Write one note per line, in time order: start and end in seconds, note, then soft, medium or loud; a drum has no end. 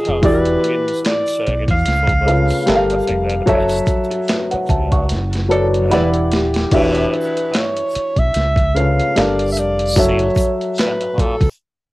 0.00 0.18 F3 medium
0.00 0.19 F4 medium
0.00 0.19 G#4 medium
0.00 0.25 G#4 medium
0.00 0.20 D#5 medium
0.00 0.19 G5 medium
0.05 0.24 F1 medium
0.05 closed hi-hat soft
0.22 0.56 E1 loud
0.22 1.76 E3 medium
0.22 1.76 E4 medium
0.22 1.76 F#4 medium
0.22 1.77 G4 medium
0.22 1.01 B4 medium
0.22 1.77 D5 loud
0.22 kick loud
0.22 closed hi-hat medium
0.45 closed hi-hat soft
0.64 closed hi-hat medium
0.88 closed hi-hat soft
1.05 1.65 D5 medium
1.05 snare medium
1.05 clap medium
1.05 closed hi-hat medium
1.28 closed hi-hat soft
1.47 1.64 B1 medium
1.47 closed hi-hat medium
1.68 1.82 E2 medium
1.68 3.04 F5 loud
1.68 kick medium
1.68 closed hi-hat soft
1.85 2.50 C#2 medium
1.85 snare soft
1.85 closed hi-hat medium
2.07 kick medium
2.07 closed hi-hat soft
2.25 2.66 C#3 medium
2.25 2.66 C#4 medium
2.25 2.67 F4 medium
2.25 2.66 A4 medium
2.25 2.67 B4 medium
2.25 2.68 F5 medium
2.25 closed hi-hat medium
2.50 closed hi-hat soft
2.66 3.00 G1 medium
2.66 3.43 G3 medium
2.66 3.43 G4 medium
2.66 3.44 A4 medium
2.66 3.44 A#4 medium
2.66 2.75 E5 medium
2.66 snare loud
2.66 clap medium
2.66 closed hi-hat medium
2.75 3.47 F5 loud
2.90 closed hi-hat soft
3.07 3.40 F1 medium
3.07 closed hi-hat medium
3.30 closed hi-hat soft
3.46 3.80 F#1 medium
3.46 5.00 F#3 loud
3.46 5.00 F#4 loud
3.46 5.00 A4 medium
3.46 3.88 C#5 medium
3.46 3.89 E5 loud
3.46 kick loud
3.46 closed hi-hat medium
3.69 closed hi-hat soft
3.87 kick medium
3.87 closed hi-hat medium
4.11 closed hi-hat soft
4.28 4.51 B4 soft
4.28 4.50 E5 medium
4.28 snare medium
4.28 clap medium
4.28 closed hi-hat medium
4.51 4.69 C#5 medium
4.51 4.68 F#5 medium
4.51 muted fingered electric bass stroke soft
4.51 closed hi-hat soft
4.69 5.13 C#2 medium
4.69 4.91 E5 medium
4.69 4.91 A5 medium
4.69 kick medium
4.69 closed hi-hat medium
4.92 5.31 F#5 medium
4.92 5.31 C#6 medium
4.92 kick medium
4.92 closed hi-hat medium
5.09 5.93 F#1 medium
5.09 snare soft
5.09 closed hi-hat medium
5.33 snare soft
5.33 closed hi-hat soft
5.49 5.90 F#3 medium
5.49 5.90 F#4 medium
5.49 5.91 A4 medium
5.49 5.68 A4 medium
5.49 5.91 B4 medium
5.49 5.91 C#5 medium
5.49 5.91 D5 medium
5.49 5.88 A5 medium
5.49 closed hi-hat medium
5.74 closed hi-hat soft
5.90 6.33 E1 medium
5.90 6.67 E3 medium
5.90 6.67 E4 medium
5.90 6.68 G4 medium
5.90 6.68 D5 medium
5.90 6.68 F#5 medium
5.90 6.68 B5 medium
5.90 snare soft
5.90 closed hi-hat medium
5.94 6.10 B4 medium
6.14 closed hi-hat soft
6.32 6.64 D#1 medium
6.32 6.76 G4 medium
6.32 snare medium
6.32 closed hi-hat medium
6.54 snare medium
6.54 closed hi-hat soft
6.71 7.04 E1 medium
6.71 8.25 E3 medium
6.71 8.25 D4 medium
6.71 8.25 F#4 medium
6.71 8.26 G4 medium
6.71 7.58 B4 medium
6.71 8.26 E5 loud
6.71 kick loud
6.71 closed hi-hat medium
6.71 crash medium
6.95 closed hi-hat soft
7.14 closed hi-hat medium
7.37 closed hi-hat soft
7.54 8.20 C#5 medium
7.54 snare medium
7.54 clap medium
7.54 closed hi-hat medium
7.77 closed hi-hat soft
7.95 muted fingered electric bass stroke soft
7.95 closed hi-hat medium
8.16 8.31 B1 medium
8.16 8.78 E5 loud
8.16 kick medium
8.16 closed hi-hat soft
8.34 8.99 C#2 medium
8.34 snare soft
8.34 closed hi-hat medium
8.56 kick medium
8.56 closed hi-hat soft
8.74 9.15 C#3 medium
8.74 9.15 C#4 medium
8.74 9.16 F4 medium
8.74 9.15 A4 medium
8.74 9.16 B4 medium
8.74 9.19 F5 medium
8.74 9.16 F5 medium
8.74 closed hi-hat medium
9.00 closed hi-hat soft
9.15 9.58 G1 medium
9.15 9.92 G3 medium
9.15 9.92 D4 medium
9.15 9.92 A4 medium
9.15 9.93 A#4 medium
9.15 9.51 D5 medium
9.15 9.93 F5 medium
9.15 snare loud
9.15 clap medium
9.15 closed hi-hat medium
9.39 closed hi-hat soft
9.52 9.60 E5 medium
9.57 9.97 F1 medium
9.57 10.01 D5 loud
9.57 closed hi-hat medium
9.79 closed hi-hat soft
9.96 10.29 F#1 medium
9.96 11.49 F#3 medium
9.96 11.49 F#4 medium
9.96 11.50 A4 medium
9.96 11.50 C#5 medium
9.96 10.54 C#5 loud
9.96 11.50 E5 loud
9.96 kick loud
9.96 closed hi-hat medium
10.19 closed hi-hat soft
10.36 kick medium
10.36 closed hi-hat medium
10.61 closed hi-hat soft
10.78 11.22 B4 medium
10.78 snare loud
10.78 clap medium
10.78 closed hi-hat medium
11.01 closed hi-hat soft
11.18 11.50 A4 medium
11.18 muted fingered electric bass stroke soft
11.18 kick medium
11.18 closed hi-hat medium
11.41 11.50 C#2 medium
11.41 kick medium
11.41 closed hi-hat soft